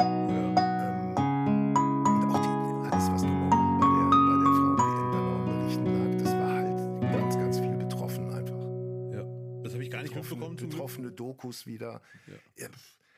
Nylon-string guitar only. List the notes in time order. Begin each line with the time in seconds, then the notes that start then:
Already playing: B2 F#3
0.00 D#4
0.29 F#3
0.57 F#4
1.17 C#3
1.46 G#3
1.76 E4
2.06 G#3
2.35 G#4
2.93 F#2
3.23 C#3
3.52 A#3
3.82 C#3
4.12 C#4
4.77 B2
5.12 F#3
5.46 D#4
5.86 F#3
6.25 F#4
7.02 B2
7.06 F#3 F#4
7.13 B4 D#5
7.21 B5